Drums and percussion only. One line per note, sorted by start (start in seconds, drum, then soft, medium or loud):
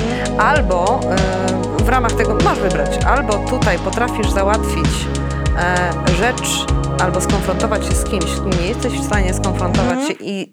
0.10 closed hi-hat soft
0.25 closed hi-hat medium
0.41 closed hi-hat soft
0.56 kick loud
0.56 closed hi-hat medium
0.71 closed hi-hat soft
0.87 closed hi-hat medium
1.02 closed hi-hat soft
1.17 kick loud
1.17 snare loud
1.17 closed hi-hat medium
1.33 closed hi-hat soft
1.48 closed hi-hat medium
1.63 closed hi-hat soft
1.79 kick loud
1.79 closed hi-hat medium
1.94 closed hi-hat soft
2.09 closed hi-hat medium
2.25 closed hi-hat soft
2.40 kick loud
2.40 snare loud
2.40 closed hi-hat medium
2.55 closed hi-hat soft
2.70 closed hi-hat medium
2.86 closed hi-hat soft
3.01 kick loud
3.01 closed hi-hat medium
3.16 closed hi-hat soft
3.32 closed hi-hat medium
3.47 closed hi-hat soft
3.62 kick loud
3.62 snare loud
3.62 closed hi-hat medium
3.78 closed hi-hat soft
3.93 closed hi-hat medium
4.08 closed hi-hat soft
4.23 kick loud
4.23 closed hi-hat medium
4.39 closed hi-hat soft
4.54 closed hi-hat medium
4.69 closed hi-hat soft
4.85 kick loud
4.85 snare loud
4.85 closed hi-hat medium
5.00 closed hi-hat soft
5.15 closed hi-hat medium
5.31 closed hi-hat soft
5.46 kick loud
5.46 closed hi-hat medium
5.61 closed hi-hat soft
5.76 closed hi-hat medium
5.92 closed hi-hat soft
6.07 kick loud
6.07 snare loud
6.07 closed hi-hat medium
6.22 closed hi-hat soft
6.38 closed hi-hat medium
6.53 closed hi-hat soft
6.68 kick loud
6.68 closed hi-hat medium
6.84 closed hi-hat soft
6.99 closed hi-hat medium
7.14 closed hi-hat soft
7.29 kick loud
7.29 snare loud
7.29 closed hi-hat medium
7.45 closed hi-hat soft
7.60 closed hi-hat medium
7.75 closed hi-hat soft
7.91 kick loud
7.91 closed hi-hat medium
8.06 closed hi-hat soft
8.21 closed hi-hat medium
8.37 closed hi-hat soft
8.52 kick loud
8.52 snare loud
8.52 closed hi-hat medium
8.67 closed hi-hat soft
8.82 closed hi-hat medium
8.98 closed hi-hat soft
9.13 kick loud
9.13 closed hi-hat medium
9.29 closed hi-hat soft
9.44 closed hi-hat medium
9.59 closed hi-hat soft
9.74 kick loud
9.74 snare loud
9.74 closed hi-hat medium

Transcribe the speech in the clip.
albo y, w ramach tego masz wybrać, albo tutaj potrafisz załatwić rzecz, albo skonfrontować się z kimś, z kim nie jesteś w stanie skonfrontować się i